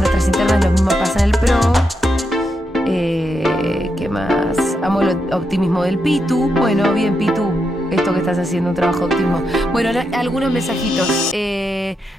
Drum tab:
HH |--x---x---x---x-|----------------|----------------|----------------|
SH |xxxxxxxxxxxxxxxx|----------------|----------------|----------------|
CP |------------x---|----------------|----------------|----------------|
SD |--r-r----r----r-|----------------|----------------|----------------|

HH |----------------|
SH |----------------|
CP |----------------|
SD |----------------|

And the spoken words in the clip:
nuestras internas, lo mismo pasa en el PRO. Eh, ¿Qué más? Amo el optimismo del Pitu. Bueno, bien, Pitu. Esto que estás haciendo, un trabajo de optimismo. Bueno, la- algunos mensajitos. Eh,